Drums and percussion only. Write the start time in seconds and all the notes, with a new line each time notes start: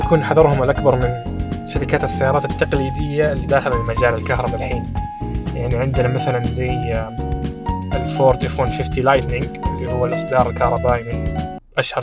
0.03 kick, hi-hat pedal, ride
0.28 hi-hat pedal, ride, muted conga
0.40 kick, snare, ride
0.52 snare, hi-hat pedal, ride, high conga, low conga
0.77 kick, hi-hat pedal, ride, muted conga, high conga
0.91 snare
1.01 kick, hi-hat pedal, ride, muted conga, low conga
1.27 hi-hat pedal, ride
1.40 kick, snare, ride
1.50 snare, hi-hat pedal, ride, high conga
1.76 kick, hi-hat pedal, ride
1.89 ride
2.00 hi-hat pedal, ride, muted conga
2.25 hi-hat pedal, ride, muted conga
2.38 snare, ride
2.50 snare, hi-hat pedal, ride, high conga
2.75 kick, hi-hat pedal, ride, muted conga
2.88 snare, ride
2.99 kick, hi-hat pedal, ride, muted conga, high conga
3.24 hi-hat pedal, ride
3.37 kick, snare
3.48 snare, hi-hat pedal, ride, high conga
3.73 kick, snare, hi-hat pedal, ride
3.86 ride
3.97 kick, hi-hat pedal, ride, muted conga
4.23 hi-hat pedal, ride, muted conga
4.36 kick, snare, ride
4.47 snare, hi-hat pedal, ride, high conga, low conga
4.72 kick, hi-hat pedal, ride, muted conga, high conga
4.86 snare
4.96 kick, hi-hat pedal, ride, muted conga, low conga
5.23 hi-hat pedal, ride
5.35 kick, snare, ride
5.46 snare, hi-hat pedal, ride, high conga
5.71 kick, snare, hi-hat pedal, ride
5.84 ride
5.95 kick, hi-hat pedal, ride, muted conga
6.20 hi-hat pedal, ride, muted conga
6.34 ride
6.44 snare, hi-hat pedal, ride, high conga
6.69 kick, hi-hat pedal, ride, muted conga
6.83 ride
6.93 kick, hi-hat pedal, ride, muted conga, high conga
7.20 hi-hat pedal, ride
7.32 kick
7.43 snare, hi-hat pedal, ride, high conga
7.69 kick, hi-hat pedal, ride
7.82 ride
7.93 kick, hi-hat pedal, ride, muted conga
8.17 hi-hat pedal, ride, muted conga
8.30 kick, ride
8.41 snare, hi-hat pedal, ride, high conga, low conga
8.67 kick, hi-hat pedal, ride, muted conga, high conga
8.81 snare
8.92 kick, hi-hat pedal, ride, muted conga, low conga
9.16 hi-hat pedal, ride
9.29 kick, snare, ride
9.41 snare, hi-hat pedal, ride, high conga
9.65 kick, snare, hi-hat pedal, ride
9.78 ride
9.90 hi-hat pedal, ride, muted conga
10.14 hi-hat pedal, ride, muted conga
10.27 snare, ride
10.39 snare, hi-hat pedal, ride, high conga
10.64 kick, hi-hat pedal, ride, muted conga
10.76 ride
10.88 kick, hi-hat pedal, ride, muted conga, high conga
11.14 hi-hat pedal, ride
11.26 kick, snare
11.37 snare, hi-hat pedal, ride, high conga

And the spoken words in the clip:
يكون حذرهم الأكبر من شركات السيارات التقليدية اللي داخل المجال الكهرباء الحين. يعني عندنا مثلا زي ال Ford F 150 Lightning اللي هو الإصدار الكهربائي من أشهر